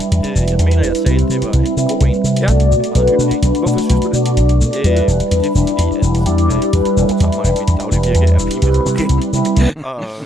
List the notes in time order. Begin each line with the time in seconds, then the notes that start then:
Already playing: G3 D4 E4 B4
0.00 closed hi-hat, shaker
0.12 E2, closed hi-hat, shaker
0.24 muted slap bass stroke, closed hi-hat, shaker
0.35 E1, shaker
0.48 closed hi-hat, shaker
0.59 E2, closed hi-hat, shaker
0.71 closed hi-hat, shaker
0.82 E1, shaker
0.95 closed hi-hat, shaker
1.05 C2 G3 C4 E4 B4, closed hi-hat, shaker
1.19 closed hi-hat, shaker
1.30 C3, shaker
1.42 muted slap bass stroke, closed hi-hat, shaker
1.53 C2, closed hi-hat, shaker
1.66 closed hi-hat, shaker
1.76 C3 G3 C4 E4 B4, shaker
1.89 closed hi-hat, shaker
2.01 C2, closed hi-hat, shaker
2.13 shaker
2.24 C3, shaker
2.36 closed hi-hat, shaker
2.47 C2 A3 D4 F#4 D5, closed hi-hat, shaker
2.60 closed hi-hat, shaker
2.72 B2, shaker
2.84 closed hi-hat, shaker
2.94 B1 A3 D4 F#4 B4, closed hi-hat, shaker
3.07 muted slap bass stroke, closed hi-hat, shaker
3.19 B2, shaker
3.31 muted slap bass stroke, closed hi-hat, shaker
3.42 B1, closed hi-hat, shaker
3.55 closed hi-hat, shaker
3.66 B2 A3 D4 F#4 B4, shaker
3.78 closed hi-hat, shaker
3.90 B1, closed hi-hat, shaker
4.02 closed hi-hat, shaker
4.13 B2 A3 D4 F#4 D5, shaker
4.26 closed hi-hat, shaker
4.37 B1, closed hi-hat, shaker
4.49 closed hi-hat, shaker
4.60 B2, shaker
4.73 closed hi-hat, shaker
4.83 E2 G3 D4 E4 B4, closed hi-hat, shaker
4.96 closed hi-hat, shaker
5.08 E1, shaker
5.20 muted slap bass stroke, closed hi-hat, shaker
5.31 E2, closed hi-hat, shaker
5.44 closed hi-hat, shaker
5.54 E1 G3 D4 E4 B4, shaker
5.67 closed hi-hat, shaker
5.79 E2, closed hi-hat, shaker
5.91 muted slap bass stroke, shaker
6.02 E1, shaker
6.15 closed hi-hat, shaker
6.25 E2 G3 D4 E4 D5, closed hi-hat, shaker
6.38 closed hi-hat, shaker
6.50 E1, shaker
6.62 closed hi-hat, shaker
6.72 E2 G3 D4 E4 B4, closed hi-hat, shaker
6.85 muted slap bass stroke, closed hi-hat, shaker
6.97 E1, shaker
7.09 muted slap bass stroke, closed hi-hat, shaker
7.20 E2, closed hi-hat, shaker
7.32 closed hi-hat, shaker
7.43 E1 G3 D4 E4 B4, shaker
7.56 closed hi-hat, shaker
7.68 E2, closed hi-hat, shaker
7.80 muted slap bass stroke, closed hi-hat, shaker
7.91 E1, shaker
8.03 closed hi-hat, shaker
8.15 E2, closed hi-hat, shaker
8.27 closed hi-hat, shaker
8.38 E1, shaker
8.51 closed hi-hat, shaker
8.62 C2 G3 C4 E4 B4, closed hi-hat, shaker
8.74 closed hi-hat, shaker
8.86 C3, shaker
8.98 muted slap bass stroke, closed hi-hat, shaker
9.09 C2, closed hi-hat, shaker
9.22 closed hi-hat, shaker
9.32 C3 G3 C4 E4 B4, shaker
9.45 closed hi-hat, shaker
9.56 C2, closed hi-hat, shaker